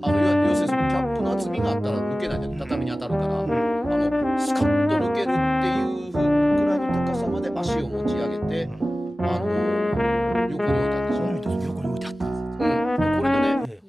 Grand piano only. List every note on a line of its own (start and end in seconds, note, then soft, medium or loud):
0.06 0.38 G2 medium
0.43 0.69 G3 soft
0.43 0.69 A3 soft
0.43 0.69 A#3 soft
0.43 0.69 C4 soft
0.43 0.69 F4 medium
0.80 1.13 D2 medium
1.19 1.45 G3 medium
1.19 1.45 A3 soft
1.19 1.45 A#3 soft
1.19 1.45 C4 soft
1.19 1.45 F4 medium
1.58 1.90 G#2 medium
1.93 2.20 G#3 soft
1.93 2.20 B3 soft
1.93 2.20 F#4 medium
2.32 2.65 C#2 medium
2.71 2.96 B3 soft
2.71 2.96 C#4 soft
2.71 2.96 D#4 soft
2.71 2.96 F4 medium
3.10 3.42 D#2 medium
3.46 3.72 D4 soft
3.46 3.72 D#4 soft
3.46 3.72 G4 medium
3.84 4.17 A#1 medium
4.21 4.47 D4 medium
4.21 4.48 D#4 soft
4.21 4.48 G4 medium
4.60 4.93 G#2 medium
4.60 4.93 C4 medium
4.99 5.24 G#3 soft
4.99 5.24 A#3 soft
4.99 5.25 C4 soft
4.99 5.25 F#4 medium
5.35 5.68 D#2 medium
5.75 6.00 G#3 soft
5.75 6.01 A#3 soft
5.75 6.01 C4 soft
5.75 6.01 F#4 medium
6.14 6.46 A#1 medium
6.14 6.46 D3 medium
6.51 6.76 G3 soft
6.51 6.77 A#3 soft
6.51 6.77 C4 soft
6.51 6.77 D4 medium
6.89 7.21 F1 medium
6.89 7.21 F2 medium
7.26 7.52 G3 soft
7.26 7.52 A#3 soft
7.26 7.52 C4 soft
7.26 7.53 D4 medium
7.65 7.98 C#2 medium
8.04 8.29 F3 soft
8.04 8.29 B3 soft
8.04 8.30 C#4 medium
8.42 8.74 G#1 medium
8.80 9.05 F3 medium
8.80 9.05 B3 soft
8.80 9.06 C#4 medium
9.19 9.50 F#2 medium
9.56 9.81 F#3 soft
9.56 9.81 A#3 soft
9.56 9.81 F4 medium
9.92 10.25 C#2 medium
10.30 10.56 F#3 medium
10.30 10.57 A#3 soft
10.30 10.57 F4 medium
10.68 11.01 C#2 medium
10.68 11.01 C#3 medium
11.09 11.33 B3 soft
11.09 11.34 C#4 soft
11.09 11.34 E4 medium
11.46 11.78 F#2 medium
11.46 11.78 A#3 medium
11.84 12.09 F#3 medium
11.84 12.09 A#3 soft
11.84 12.09 E4 medium
12.20 12.53 B1 medium
12.59 12.84 A#3 medium
12.59 12.84 B3 soft
12.59 12.85 C#4 medium
12.59 12.85 D#4 medium
12.98 13.30 F#1 medium
13.33 13.60 A#3 medium
13.33 13.60 B3 medium
13.33 13.60 C#4 soft
13.33 13.60 D#4 medium